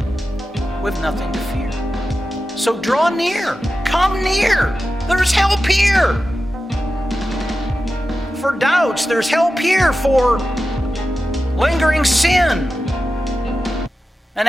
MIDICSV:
0, 0, Header, 1, 7, 480
1, 0, Start_track
1, 0, Tempo, 769231
1, 355, Time_signature, 4, 2, 24, 8
1, 8662, End_track
2, 0, Start_track
2, 0, Title_t, "Synth texture"
2, 0, Program_c, 0, 99
2, 0, Note_on_c, 0, 74, 84
2, 5154, Note_off_c, 0, 74, 0
2, 8662, End_track
3, 0, Start_track
3, 0, Title_t, "String machine"
3, 0, Program_c, 1, 50
3, 6115, Note_on_c, 1, 70, 89
3, 6116, Note_on_c, 1, 58, 84
3, 8662, Note_off_c, 1, 58, 0
3, 8662, Note_off_c, 1, 70, 0
3, 8662, End_track
4, 0, Start_track
4, 0, Title_t, "Clean electric guitar"
4, 0, Program_c, 2, 27
4, 0, Note_on_c, 2, 56, 70
4, 0, Note_on_c, 2, 60, 66
4, 0, Note_on_c, 2, 63, 64
4, 0, Note_on_c, 2, 68, 79
4, 315, Note_off_c, 2, 56, 0
4, 325, Note_off_c, 2, 60, 0
4, 334, Note_off_c, 2, 63, 0
4, 341, Note_on_c, 2, 56, 79
4, 343, Note_off_c, 2, 68, 0
4, 351, Note_on_c, 2, 60, 75
4, 361, Note_on_c, 2, 63, 75
4, 370, Note_on_c, 2, 65, 88
4, 687, Note_off_c, 2, 56, 0
4, 691, Note_off_c, 2, 60, 0
4, 696, Note_off_c, 2, 63, 0
4, 701, Note_off_c, 2, 65, 0
4, 711, Note_on_c, 2, 56, 77
4, 720, Note_on_c, 2, 60, 78
4, 728, Note_on_c, 2, 63, 68
4, 739, Note_on_c, 2, 65, 92
4, 1038, Note_off_c, 2, 56, 0
4, 1046, Note_off_c, 2, 60, 0
4, 1046, Note_on_c, 2, 56, 70
4, 1050, Note_off_c, 2, 63, 0
4, 1056, Note_off_c, 2, 65, 0
4, 1065, Note_on_c, 2, 60, 68
4, 1085, Note_on_c, 2, 63, 69
4, 1104, Note_on_c, 2, 67, 82
4, 2234, Note_off_c, 2, 56, 0
4, 2244, Note_off_c, 2, 60, 0
4, 2253, Note_off_c, 2, 63, 0
4, 2261, Note_on_c, 2, 58, 90
4, 2263, Note_off_c, 2, 67, 0
4, 2270, Note_on_c, 2, 62, 78
4, 2279, Note_on_c, 2, 65, 82
4, 2289, Note_on_c, 2, 67, 100
4, 2606, Note_off_c, 2, 58, 0
4, 2611, Note_off_c, 2, 62, 0
4, 2616, Note_off_c, 2, 65, 0
4, 2620, Note_off_c, 2, 67, 0
4, 2629, Note_on_c, 2, 58, 80
4, 2640, Note_on_c, 2, 62, 72
4, 2648, Note_on_c, 2, 65, 72
4, 2658, Note_on_c, 2, 67, 89
4, 2959, Note_off_c, 2, 58, 0
4, 2966, Note_off_c, 2, 62, 0
4, 2966, Note_on_c, 2, 58, 74
4, 2970, Note_off_c, 2, 65, 0
4, 2975, Note_off_c, 2, 67, 0
4, 2985, Note_on_c, 2, 62, 63
4, 3004, Note_on_c, 2, 65, 68
4, 3023, Note_on_c, 2, 70, 82
4, 4154, Note_off_c, 2, 58, 0
4, 4164, Note_off_c, 2, 62, 0
4, 4173, Note_off_c, 2, 65, 0
4, 4182, Note_off_c, 2, 70, 0
4, 4182, Note_on_c, 2, 58, 93
4, 4191, Note_on_c, 2, 62, 77
4, 4200, Note_on_c, 2, 63, 78
4, 4209, Note_on_c, 2, 67, 99
4, 4527, Note_off_c, 2, 58, 0
4, 4531, Note_off_c, 2, 62, 0
4, 4536, Note_off_c, 2, 63, 0
4, 4541, Note_off_c, 2, 67, 0
4, 4550, Note_on_c, 2, 58, 81
4, 4561, Note_on_c, 2, 62, 70
4, 4571, Note_on_c, 2, 63, 78
4, 4580, Note_on_c, 2, 67, 94
4, 4881, Note_off_c, 2, 58, 0
4, 4886, Note_off_c, 2, 62, 0
4, 4892, Note_off_c, 2, 63, 0
4, 4896, Note_off_c, 2, 67, 0
4, 4902, Note_on_c, 2, 58, 72
4, 4912, Note_on_c, 2, 62, 66
4, 4920, Note_on_c, 2, 63, 67
4, 4932, Note_on_c, 2, 70, 76
4, 5361, Note_off_c, 2, 58, 0
4, 5369, Note_on_c, 2, 58, 91
4, 5371, Note_off_c, 2, 62, 0
4, 5376, Note_off_c, 2, 63, 0
4, 5381, Note_off_c, 2, 70, 0
4, 5388, Note_on_c, 2, 62, 92
4, 5407, Note_on_c, 2, 63, 84
4, 5425, Note_on_c, 2, 67, 97
4, 6075, Note_off_c, 2, 58, 0
4, 6085, Note_off_c, 2, 62, 0
4, 6094, Note_off_c, 2, 63, 0
4, 6101, Note_on_c, 2, 56, 84
4, 6103, Note_off_c, 2, 67, 0
4, 6110, Note_on_c, 2, 60, 79
4, 6120, Note_on_c, 2, 63, 81
4, 6130, Note_on_c, 2, 67, 100
4, 6447, Note_off_c, 2, 56, 0
4, 6451, Note_off_c, 2, 60, 0
4, 6456, Note_off_c, 2, 63, 0
4, 6461, Note_off_c, 2, 67, 0
4, 6473, Note_on_c, 2, 56, 82
4, 6482, Note_on_c, 2, 60, 75
4, 6491, Note_on_c, 2, 63, 74
4, 6502, Note_on_c, 2, 67, 90
4, 6803, Note_off_c, 2, 56, 0
4, 6807, Note_off_c, 2, 60, 0
4, 6812, Note_off_c, 2, 63, 0
4, 6817, Note_off_c, 2, 67, 0
4, 6824, Note_on_c, 2, 56, 73
4, 6834, Note_on_c, 2, 60, 71
4, 6843, Note_on_c, 2, 63, 66
4, 6852, Note_on_c, 2, 68, 84
4, 7281, Note_off_c, 2, 56, 0
4, 7289, Note_on_c, 2, 56, 93
4, 7292, Note_off_c, 2, 60, 0
4, 7297, Note_off_c, 2, 63, 0
4, 7301, Note_off_c, 2, 68, 0
4, 7308, Note_on_c, 2, 60, 93
4, 7327, Note_on_c, 2, 63, 89
4, 7345, Note_on_c, 2, 67, 112
4, 7995, Note_off_c, 2, 56, 0
4, 8005, Note_off_c, 2, 60, 0
4, 8014, Note_off_c, 2, 63, 0
4, 8022, Note_on_c, 2, 56, 86
4, 8024, Note_off_c, 2, 67, 0
4, 8033, Note_on_c, 2, 60, 81
4, 8041, Note_on_c, 2, 63, 76
4, 8051, Note_on_c, 2, 65, 100
4, 8367, Note_off_c, 2, 56, 0
4, 8372, Note_off_c, 2, 60, 0
4, 8377, Note_off_c, 2, 63, 0
4, 8382, Note_off_c, 2, 65, 0
4, 8393, Note_on_c, 2, 56, 84
4, 8403, Note_on_c, 2, 60, 78
4, 8411, Note_on_c, 2, 63, 75
4, 8420, Note_on_c, 2, 65, 92
4, 8662, Note_off_c, 2, 56, 0
4, 8662, Note_off_c, 2, 60, 0
4, 8662, Note_off_c, 2, 63, 0
4, 8662, Note_off_c, 2, 65, 0
4, 8662, End_track
5, 0, Start_track
5, 0, Title_t, "Sub bass"
5, 0, Program_c, 3, 38
5, 0, Note_on_c, 3, 36, 97
5, 96, Note_off_c, 3, 36, 0
5, 118, Note_on_c, 3, 29, 101
5, 230, Note_off_c, 3, 29, 0
5, 357, Note_on_c, 3, 29, 94
5, 815, Note_off_c, 3, 29, 0
5, 838, Note_on_c, 3, 29, 96
5, 1295, Note_off_c, 3, 29, 0
5, 2274, Note_on_c, 3, 29, 96
5, 2733, Note_off_c, 3, 29, 0
5, 2758, Note_on_c, 3, 29, 95
5, 3215, Note_off_c, 3, 29, 0
5, 3235, Note_on_c, 3, 36, 100
5, 3934, Note_off_c, 3, 36, 0
5, 3959, Note_on_c, 3, 29, 106
5, 4071, Note_off_c, 3, 29, 0
5, 4196, Note_on_c, 3, 29, 97
5, 4654, Note_off_c, 3, 29, 0
5, 4676, Note_on_c, 3, 29, 88
5, 5134, Note_off_c, 3, 29, 0
5, 6119, Note_on_c, 3, 29, 97
5, 6576, Note_off_c, 3, 29, 0
5, 6601, Note_on_c, 3, 29, 93
5, 7057, Note_off_c, 3, 29, 0
5, 7080, Note_on_c, 3, 36, 94
5, 7776, Note_off_c, 3, 36, 0
5, 7803, Note_on_c, 3, 29, 104
5, 7913, Note_off_c, 3, 29, 0
5, 8038, Note_on_c, 3, 29, 99
5, 8495, Note_off_c, 3, 29, 0
5, 8522, Note_on_c, 3, 29, 96
5, 8662, Note_off_c, 3, 29, 0
5, 8662, End_track
6, 0, Start_track
6, 0, Title_t, "Tabla"
6, 6, Note_on_c, 9, 60, 41
6, 69, Note_off_c, 9, 60, 0
6, 249, Note_on_c, 9, 60, 73
6, 311, Note_off_c, 9, 60, 0
6, 356, Note_on_c, 9, 60, 59
6, 418, Note_off_c, 9, 60, 0
6, 485, Note_on_c, 9, 60, 30
6, 547, Note_off_c, 9, 60, 0
6, 723, Note_on_c, 9, 60, 74
6, 786, Note_off_c, 9, 60, 0
6, 834, Note_on_c, 9, 60, 58
6, 896, Note_off_c, 9, 60, 0
6, 963, Note_on_c, 9, 60, 33
6, 1025, Note_off_c, 9, 60, 0
6, 1202, Note_on_c, 9, 64, 79
6, 1207, Note_on_c, 9, 60, 72
6, 1264, Note_off_c, 9, 64, 0
6, 1269, Note_off_c, 9, 60, 0
6, 1310, Note_on_c, 9, 60, 57
6, 1372, Note_off_c, 9, 60, 0
6, 1441, Note_on_c, 9, 60, 39
6, 1504, Note_off_c, 9, 60, 0
6, 1679, Note_on_c, 9, 60, 67
6, 1742, Note_off_c, 9, 60, 0
6, 1794, Note_on_c, 9, 60, 60
6, 1856, Note_off_c, 9, 60, 0
6, 1926, Note_on_c, 9, 60, 35
6, 1989, Note_off_c, 9, 60, 0
6, 2164, Note_on_c, 9, 60, 63
6, 2226, Note_off_c, 9, 60, 0
6, 2276, Note_on_c, 9, 60, 55
6, 2338, Note_off_c, 9, 60, 0
6, 2404, Note_on_c, 9, 60, 31
6, 2466, Note_off_c, 9, 60, 0
6, 2641, Note_on_c, 9, 60, 72
6, 2703, Note_off_c, 9, 60, 0
6, 2754, Note_on_c, 9, 60, 57
6, 2816, Note_off_c, 9, 60, 0
6, 2892, Note_on_c, 9, 60, 36
6, 2955, Note_off_c, 9, 60, 0
6, 3122, Note_on_c, 9, 64, 77
6, 3126, Note_on_c, 9, 60, 69
6, 3185, Note_off_c, 9, 64, 0
6, 3188, Note_off_c, 9, 60, 0
6, 3235, Note_on_c, 9, 60, 58
6, 3297, Note_off_c, 9, 60, 0
6, 3364, Note_on_c, 9, 60, 33
6, 3426, Note_off_c, 9, 60, 0
6, 3605, Note_on_c, 9, 60, 64
6, 3667, Note_off_c, 9, 60, 0
6, 3719, Note_on_c, 9, 60, 57
6, 3781, Note_off_c, 9, 60, 0
6, 3844, Note_on_c, 9, 60, 35
6, 3906, Note_off_c, 9, 60, 0
6, 4081, Note_on_c, 9, 60, 76
6, 4143, Note_off_c, 9, 60, 0
6, 4195, Note_on_c, 9, 60, 62
6, 4257, Note_off_c, 9, 60, 0
6, 4321, Note_on_c, 9, 60, 30
6, 4383, Note_off_c, 9, 60, 0
6, 4566, Note_on_c, 9, 60, 73
6, 4628, Note_off_c, 9, 60, 0
6, 4674, Note_on_c, 9, 60, 64
6, 4737, Note_off_c, 9, 60, 0
6, 4806, Note_on_c, 9, 60, 30
6, 4869, Note_off_c, 9, 60, 0
6, 5047, Note_on_c, 9, 60, 67
6, 5048, Note_on_c, 9, 64, 83
6, 5110, Note_off_c, 9, 60, 0
6, 5111, Note_off_c, 9, 64, 0
6, 6116, Note_on_c, 9, 60, 69
6, 6178, Note_off_c, 9, 60, 0
6, 6248, Note_on_c, 9, 60, 37
6, 6310, Note_off_c, 9, 60, 0
6, 6486, Note_on_c, 9, 60, 80
6, 6548, Note_off_c, 9, 60, 0
6, 6593, Note_on_c, 9, 60, 67
6, 6655, Note_off_c, 9, 60, 0
6, 6724, Note_on_c, 9, 60, 36
6, 6786, Note_off_c, 9, 60, 0
6, 6968, Note_on_c, 9, 60, 72
6, 6968, Note_on_c, 9, 64, 89
6, 7030, Note_off_c, 9, 64, 0
6, 7031, Note_off_c, 9, 60, 0
6, 7069, Note_on_c, 9, 60, 64
6, 7131, Note_off_c, 9, 60, 0
6, 7202, Note_on_c, 9, 60, 40
6, 7264, Note_off_c, 9, 60, 0
6, 7447, Note_on_c, 9, 60, 74
6, 7510, Note_off_c, 9, 60, 0
6, 7551, Note_on_c, 9, 60, 71
6, 7614, Note_off_c, 9, 60, 0
6, 7686, Note_on_c, 9, 60, 34
6, 7748, Note_off_c, 9, 60, 0
6, 7922, Note_on_c, 9, 60, 75
6, 7985, Note_off_c, 9, 60, 0
6, 8036, Note_on_c, 9, 60, 61
6, 8098, Note_off_c, 9, 60, 0
6, 8170, Note_on_c, 9, 60, 38
6, 8232, Note_off_c, 9, 60, 0
6, 8409, Note_on_c, 9, 60, 77
6, 8471, Note_off_c, 9, 60, 0
6, 8520, Note_on_c, 9, 60, 64
6, 8582, Note_off_c, 9, 60, 0
6, 8662, End_track
7, 0, Start_track
7, 0, Title_t, "Drums"
7, 4, Note_on_c, 9, 36, 87
7, 67, Note_off_c, 9, 36, 0
7, 116, Note_on_c, 9, 42, 70
7, 178, Note_off_c, 9, 42, 0
7, 245, Note_on_c, 9, 42, 41
7, 307, Note_off_c, 9, 42, 0
7, 353, Note_on_c, 9, 42, 87
7, 354, Note_on_c, 9, 36, 103
7, 416, Note_off_c, 9, 36, 0
7, 416, Note_off_c, 9, 42, 0
7, 595, Note_on_c, 9, 42, 65
7, 657, Note_off_c, 9, 42, 0
7, 835, Note_on_c, 9, 42, 84
7, 840, Note_on_c, 9, 38, 114
7, 897, Note_off_c, 9, 42, 0
7, 902, Note_off_c, 9, 38, 0
7, 964, Note_on_c, 9, 36, 90
7, 1026, Note_off_c, 9, 36, 0
7, 1074, Note_on_c, 9, 42, 61
7, 1137, Note_off_c, 9, 42, 0
7, 1210, Note_on_c, 9, 38, 47
7, 1272, Note_off_c, 9, 38, 0
7, 1313, Note_on_c, 9, 42, 82
7, 1314, Note_on_c, 9, 36, 105
7, 1376, Note_off_c, 9, 36, 0
7, 1376, Note_off_c, 9, 42, 0
7, 1443, Note_on_c, 9, 42, 45
7, 1505, Note_off_c, 9, 42, 0
7, 1555, Note_on_c, 9, 42, 64
7, 1618, Note_off_c, 9, 42, 0
7, 1794, Note_on_c, 9, 42, 82
7, 1798, Note_on_c, 9, 38, 116
7, 1856, Note_off_c, 9, 42, 0
7, 1861, Note_off_c, 9, 38, 0
7, 2035, Note_on_c, 9, 46, 79
7, 2097, Note_off_c, 9, 46, 0
7, 2164, Note_on_c, 9, 42, 41
7, 2227, Note_off_c, 9, 42, 0
7, 2272, Note_on_c, 9, 42, 86
7, 2273, Note_on_c, 9, 36, 112
7, 2335, Note_off_c, 9, 42, 0
7, 2336, Note_off_c, 9, 36, 0
7, 2513, Note_on_c, 9, 42, 63
7, 2575, Note_off_c, 9, 42, 0
7, 2644, Note_on_c, 9, 42, 42
7, 2706, Note_off_c, 9, 42, 0
7, 2754, Note_on_c, 9, 42, 82
7, 2759, Note_on_c, 9, 38, 110
7, 2816, Note_off_c, 9, 42, 0
7, 2821, Note_off_c, 9, 38, 0
7, 2883, Note_on_c, 9, 36, 94
7, 2946, Note_off_c, 9, 36, 0
7, 2993, Note_on_c, 9, 42, 64
7, 3055, Note_off_c, 9, 42, 0
7, 3123, Note_on_c, 9, 42, 44
7, 3185, Note_off_c, 9, 42, 0
7, 3234, Note_on_c, 9, 42, 85
7, 3296, Note_off_c, 9, 42, 0
7, 3473, Note_on_c, 9, 42, 61
7, 3478, Note_on_c, 9, 38, 32
7, 3535, Note_off_c, 9, 42, 0
7, 3540, Note_off_c, 9, 38, 0
7, 3712, Note_on_c, 9, 42, 89
7, 3717, Note_on_c, 9, 38, 106
7, 3775, Note_off_c, 9, 42, 0
7, 3780, Note_off_c, 9, 38, 0
7, 3843, Note_on_c, 9, 36, 92
7, 3906, Note_off_c, 9, 36, 0
7, 4193, Note_on_c, 9, 42, 88
7, 4194, Note_on_c, 9, 36, 101
7, 4256, Note_off_c, 9, 36, 0
7, 4256, Note_off_c, 9, 42, 0
7, 4434, Note_on_c, 9, 42, 61
7, 4439, Note_on_c, 9, 38, 79
7, 4497, Note_off_c, 9, 42, 0
7, 4499, Note_on_c, 9, 42, 60
7, 4502, Note_off_c, 9, 38, 0
7, 4504, Note_on_c, 9, 38, 79
7, 4562, Note_off_c, 9, 42, 0
7, 4563, Note_on_c, 9, 42, 61
7, 4567, Note_off_c, 9, 38, 0
7, 4568, Note_on_c, 9, 38, 85
7, 4619, Note_off_c, 9, 42, 0
7, 4619, Note_on_c, 9, 42, 64
7, 4624, Note_off_c, 9, 38, 0
7, 4624, Note_on_c, 9, 38, 85
7, 4674, Note_off_c, 9, 42, 0
7, 4674, Note_on_c, 9, 42, 89
7, 4679, Note_off_c, 9, 38, 0
7, 4679, Note_on_c, 9, 38, 106
7, 4736, Note_off_c, 9, 42, 0
7, 4741, Note_off_c, 9, 38, 0
7, 4804, Note_on_c, 9, 36, 92
7, 4867, Note_off_c, 9, 36, 0
7, 4914, Note_on_c, 9, 42, 64
7, 4977, Note_off_c, 9, 42, 0
7, 5051, Note_on_c, 9, 38, 46
7, 5113, Note_off_c, 9, 38, 0
7, 6115, Note_on_c, 9, 36, 118
7, 6116, Note_on_c, 9, 42, 92
7, 6178, Note_off_c, 9, 36, 0
7, 6178, Note_off_c, 9, 42, 0
7, 6355, Note_on_c, 9, 42, 65
7, 6418, Note_off_c, 9, 42, 0
7, 6486, Note_on_c, 9, 42, 42
7, 6548, Note_off_c, 9, 42, 0
7, 6596, Note_on_c, 9, 42, 83
7, 6601, Note_on_c, 9, 38, 108
7, 6659, Note_off_c, 9, 42, 0
7, 6664, Note_off_c, 9, 38, 0
7, 6725, Note_on_c, 9, 36, 96
7, 6788, Note_off_c, 9, 36, 0
7, 6836, Note_on_c, 9, 42, 65
7, 6898, Note_off_c, 9, 42, 0
7, 6966, Note_on_c, 9, 42, 45
7, 7028, Note_off_c, 9, 42, 0
7, 7076, Note_on_c, 9, 42, 87
7, 7139, Note_off_c, 9, 42, 0
7, 7318, Note_on_c, 9, 42, 61
7, 7323, Note_on_c, 9, 38, 34
7, 7381, Note_off_c, 9, 42, 0
7, 7386, Note_off_c, 9, 38, 0
7, 7556, Note_on_c, 9, 42, 89
7, 7561, Note_on_c, 9, 38, 116
7, 7618, Note_off_c, 9, 42, 0
7, 7623, Note_off_c, 9, 38, 0
7, 7686, Note_on_c, 9, 36, 92
7, 7748, Note_off_c, 9, 36, 0
7, 7797, Note_on_c, 9, 42, 73
7, 7860, Note_off_c, 9, 42, 0
7, 7928, Note_on_c, 9, 42, 39
7, 7990, Note_off_c, 9, 42, 0
7, 8037, Note_on_c, 9, 36, 112
7, 8037, Note_on_c, 9, 42, 87
7, 8099, Note_off_c, 9, 36, 0
7, 8100, Note_off_c, 9, 42, 0
7, 8278, Note_on_c, 9, 42, 69
7, 8341, Note_off_c, 9, 42, 0
7, 8518, Note_on_c, 9, 42, 90
7, 8523, Note_on_c, 9, 38, 117
7, 8581, Note_off_c, 9, 42, 0
7, 8586, Note_off_c, 9, 38, 0
7, 8662, End_track
0, 0, End_of_file